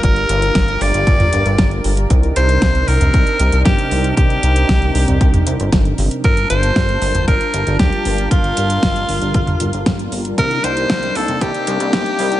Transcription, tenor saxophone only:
\new Staff \with { instrumentName = "Tenor saxophone" } { \time 4/4 \key g \minor \tempo 4 = 116 bes'4. d''2 r8 | r8 c''4 bes'4. g'4 | g'2. r4 | bes'8 c''4. bes'4 g'4 |
f'2.~ f'8 r8 | bes'8 c''4 a'8 g'2 | }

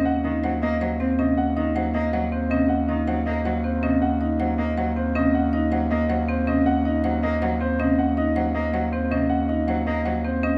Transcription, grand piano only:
\new Staff \with { instrumentName = "Grand piano" } { \time 7/8 \key ees \dorian \tempo 4 = 159 ges''8 ees''8 ges''8 ees''8 ges''8 c''8 ees''8 | ges''8 ees''8 ges''8 ees''8 ges''8 c''8 ees''8 | ges''8 ees''8 ges''8 ees''8 ges''8 c''8 ees''8 | ges''8 ees''8 ges''8 ees''8 ges''8 c''8 ees''8 |
ges''8 ees''8 ges''8 ees''8 ges''8 c''8 ees''8 | ges''8 ees''8 ges''8 ees''8 ges''8 c''8 ees''8 | ges''8 ees''8 ges''8 ees''8 ges''8 c''8 ees''8 | ges''8 ees''8 ges''8 ees''8 ges''8 c''8 ees''8 | }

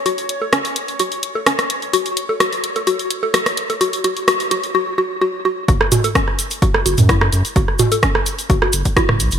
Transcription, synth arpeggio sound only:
\new Staff \with { instrumentName = "Synth arpeggio sound" } { \time 4/4 \key fis \minor \tempo 4 = 128 fis'16 r8 a'16 cis'16 r8. fis'16 r8 a'16 cis'16 r8. | fis'16 r8 a'16 fis'16 r8 a'16 fis'16 r8 a'16 fis'16 r8 a'16 | fis'16 r16 fis'16 r16 fis'16 r16 fis'16 r16 fis'16 r16 fis'16 r16 fis'16 r16 fis'16 r16 | fis'16 r8 a'16 cis'16 r8. fis'16 r8. e'16 r8. |
fis'16 r8 a'16 cis'16 r8. fis'16 r8. e'16 r8. | }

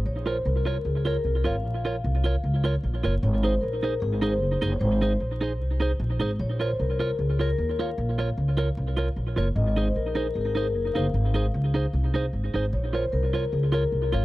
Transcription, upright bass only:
\new Staff \with { instrumentName = "Upright bass" } { \clef bass \time 4/4 \key bes \minor \tempo 4 = 152 bes,,4 c,4 des,4 c,8 aes,,8 | bes,,4 c,4 des,4 bes,,8 ges,,8 | aes,,4 bes,,4 aes,,4 ges,,8 ges,,8 | aes,,4 r4 c,4 bes,,8 aes,,8 |
bes,,4 c,4 des,4 ees,4 | bes,,4 des,4 c,4 bes,,8 ges,,8 | aes,,4 r4 aes,,4 ges,,8 ges,,8 | aes,,4 des,4 c,4 aes,,8 aes,,8 |
bes,,4 c,4 des,4 c,8 aes,,8 | }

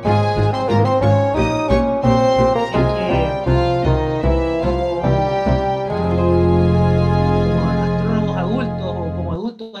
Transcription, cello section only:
\new Staff \with { instrumentName = "Cello section" } { \clef bass \time 4/4 \key f \minor \tempo 4 = 77 aes,8 aes,8 aes,8 aes,8 bes,8 bes,8 bes,8 bes,8 | c8 c8 c8 c8 c8 c8 c8 c8 | f,1 | }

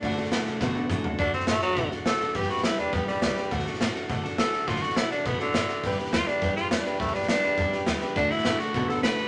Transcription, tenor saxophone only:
\new Staff \with { instrumentName = "Tenor saxophone" } { \time 4/4 \key d \mixolydian \tempo 4 = 207 d'4 r2. | d'8 c'8 a8 fis4 r8 a'4 | g'8 fis'8 e'8 d'8 b8 g4. | r2. a'4 |
f'8 fis'8 e'8 d'8 b8 d4.~ | d8 r8 f'8 d'4 f'8 d'4 | a8 d'8 d'2 r4 | d'8 e'4 fis'4 a'8 b'4 | }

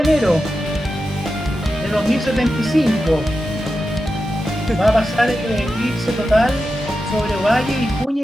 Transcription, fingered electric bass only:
\new Staff \with { instrumentName = "Fingered electric bass" } { \clef bass \time 4/4 \key g \phrygian \tempo 4 = 149 g,,8 g,,8 g,,8 g,,8 g,,8 g,,8 g,,8 d,8 | ees,8 ees,8 ees,8 ees,8 ees,8 ees,8 ees,8 ees,8 | aes,,8 aes,,8 aes,,8 aes,,8 aes,,8 aes,,8 aes,,8 a,,8 | bes,,8 bes,,8 bes,,8 bes,,8 bes,,8 bes,,8 bes,,8 f,,8 |
g,,8 g,,8 g,,8 g,,8 g,,8 g,,8 g,,8 g,,8 | }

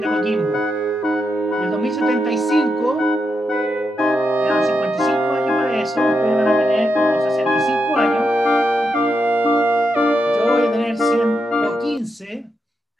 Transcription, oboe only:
\new Staff \with { instrumentName = "Oboe" } { \time 4/4 \key gis \minor \tempo 4 = 60 fis''8 fis''8 fis''8 fis''8 fis''8 fis''8 fis''8 fis''8 | \key bes \mixolydian aes''8 aes''8 aes''8 aes''8 aes''8 aes''8 aes''8 aes''8 | f''8 f''8 f''8 f''8 f''8 f''8 f''8 f''8 | }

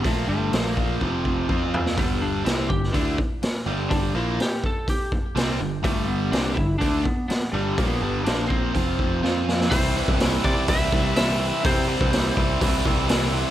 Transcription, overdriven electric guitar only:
\new Staff \with { instrumentName = "Overdriven electric guitar" } { \clef bass \time 4/4 \key f \lydian \tempo 4 = 124 <bes, f bes>8 <g, d g>8 <bes, f bes>4 <f, c f>4 <f c' f'>4 | <g, d g>4 <c g c'>8 <g, d>8 <d a d'>8 r4 <g, d g>8~ | <g, d g>8 <bes, f bes>8 r2 <c g c'>8 <g, d>8 | <g, d g>4 <c g c'>8 <g, d>8 <d a d'>8 r4 <g, d g>8 |
<bes, f bes>8 <g, d g>8 <bes, f bes>4 <f, c f>4 <f c' f'>4 | \key c \lydian <c e g c' e'>8 <c e g c' e'>8 <c e g c' e'>8 <c e g c' e'>8 <c e g c' e'>8 <c e g c' e'>8 <c e g c' e'>8 <c e g c' e'>8 | <c e g c' e'>8 <c e g c' e'>8 <c e g c' e'>8 <c e g c' e'>8 <c e g c' e'>8 <c e g c' e'>8 <c e g c' e'>8 <c e g c' e'>8 | }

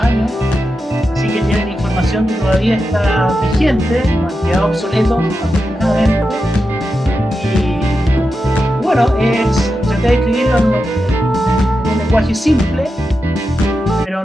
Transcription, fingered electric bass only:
\new Staff \with { instrumentName = "Fingered electric bass" } { \clef bass \time 4/4 \key c \major \tempo 4 = 119 c,8 r16 c,16 c8 r16 b,16 r16 c16 r16 c,16 r8 bes,,8 | b,,8 r16 b,,16 b,8 r16 fis,16 r16 b,16 r16 b,,16 b,,8 dis,8 | e,8 r16 e,16 e8 r16 b,16 r16 e16 r16 e,16 r8 a,,8 | a,,8 r16 a,,16 a,8 r16 c16 r16 a,16 r16 a,16 a,,8 b,,8 |
c,8 r16 c,16 c8 r16 b,16 r16 c16 r16 c,16 r8 bes,,8 | b,,8 r16 b,,16 b,8 r16 fis,16 r16 b,16 r16 b,,16 b,,8 dis,8 | e,,8 r16 e,,16 e,8 r16 d,16 r16 e,16 r16 e,,16 r8 a,,8 | }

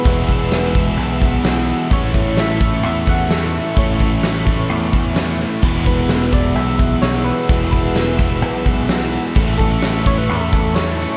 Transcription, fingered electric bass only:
\new Staff \with { instrumentName = "Fingered electric bass" } { \clef bass \time 4/4 \key e \major \tempo 4 = 129 e,,2 b,,2 | a,,2 e,2 | a,,2 e,2 | e,,2 b,,2 |
e,,2 b,,2 | a,,2 e,2 | }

